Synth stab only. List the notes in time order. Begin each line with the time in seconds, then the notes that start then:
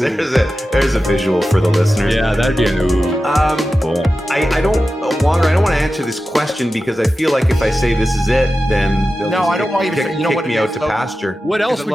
0.36 D#4 G4 G#4 C5
0.72 D#4 G4 G#4 C5
1.05 D#4 G4 G#4 C5
1.42 D#4 G4 G#4 C5
1.51 D#4 G4 G#4 C5
1.74 D#4 G4 G#4 C5
1.88 D#4 F4 G4 C#5
2.57 D#4 F4 G4 C#5
2.89 D#4 F4 G4 C#5
3.12 D#4 F4 G4 C#5
3.35 D#4 F4 G4 C#5
3.59 D#4 F4 G4 C#5
4.42 D#4 G4 G#4 A#4
4.74 D#4 G4 G#4 A#4
5.11 D#4 G4 G#4 A#4
5.20 D#4 G4 G#4
5.43 D#4 G4 G#4 A#4
5.57 D#4 G4 G#4 A#4
7.51 D#4 F4 G#4 A#4